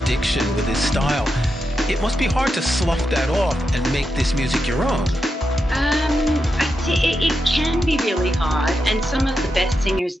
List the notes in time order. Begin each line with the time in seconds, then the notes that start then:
Already playing: B1 B3 E4 D5
0.06 kick, snare, closed hi-hat, ride
0.15 snare
0.23 B1, kick, closed hi-hat, ride
0.32 closed hi-hat, ride
0.40 snare, closed hi-hat, ride
0.58 snare, open hi-hat, ride
0.74 G1, snare, closed hi-hat, ride
0.84 snare, closed hi-hat
0.92 kick, closed hi-hat, high tom, ride
1.01 snare, closed hi-hat, mid tom, ride
1.10 snare, closed hi-hat
1.18 kick, closed hi-hat, ride
1.27 E1, snare, open hi-hat, ride
1.36 mid tom
1.43 E1 B4, kick, closed hi-hat, crash, ride
1.61 closed hi-hat, ride
1.70 ride
1.79 snare, closed hi-hat, ride
1.96 open hi-hat, ride
2.04 snare
2.12 closed hi-hat, ride
2.22 closed hi-hat, ride
2.30 kick, closed hi-hat, ride
2.38 snare, closed hi-hat
2.48 snare, closed hi-hat, ride
2.65 B1, open hi-hat, ride
2.73 snare
2.82 kick, closed hi-hat, ride
2.91 snare
2.99 B1, closed hi-hat, ride
3.08 ride
3.17 snare, closed hi-hat, ride
3.34 snare, open hi-hat, ride
3.50 F1, closed hi-hat, ride
3.60 closed hi-hat
3.68 kick, closed hi-hat, ride
3.77 snare, closed hi-hat
3.86 snare, closed hi-hat, ride
3.94 kick, ride
4.03 E1, snare, open hi-hat, ride
4.20 E1 E5, kick, closed hi-hat, ride
4.37 closed hi-hat, ride
4.46 ride
4.54 snare, closed hi-hat, ride
4.72 open hi-hat, ride
4.80 snare
4.89 closed hi-hat, ride
4.97 closed hi-hat, ride
5.06 kick, closed hi-hat, ride
5.15 snare, closed hi-hat
5.23 snare, closed hi-hat, ride
5.41 B1, open hi-hat, ride
5.49 snare
5.58 kick, closed hi-hat, ride
5.68 snare
5.75 B1, kick, closed hi-hat, ride
5.83 ride
5.92 snare, closed hi-hat, ride
6.09 snare, open hi-hat, ride
6.18 snare, ride
6.27 D2, snare, closed hi-hat, ride
6.36 closed hi-hat, ride
6.44 kick, snare, closed hi-hat, ride
6.53 snare, closed hi-hat, ride
6.61 snare, closed hi-hat, ride
6.69 kick, ride
6.78 snare, open hi-hat, ride
6.96 E1 B4, kick, closed hi-hat, ride
7.12 closed hi-hat, ride
7.22 ride
7.30 snare, closed hi-hat, ride
7.47 open hi-hat, ride
7.57 snare
7.65 closed hi-hat, ride
7.73 closed hi-hat, ride
7.82 kick, closed hi-hat, ride
7.91 snare, closed hi-hat
7.99 snare, closed hi-hat, ride
8.16 B1, open hi-hat, ride
8.25 snare
8.33 kick, closed hi-hat, ride
8.43 snare
8.51 B1, closed hi-hat, ride
8.60 ride
8.68 snare, closed hi-hat, ride
8.85 snare, open hi-hat, ride
9.03 F1, closed hi-hat, ride
9.11 closed hi-hat
9.20 kick, closed hi-hat, ride
9.29 snare, closed hi-hat
9.37 snare, closed hi-hat, ride
9.46 kick, ride
9.54 E1, snare, open hi-hat, ride
9.72 E1 G4, kick, closed hi-hat, ride
9.89 closed hi-hat, ride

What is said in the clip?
diction, with his style. It must be hard to slough that off and make this music your own. Um, I think it, it, can be really hard, and some of the best singers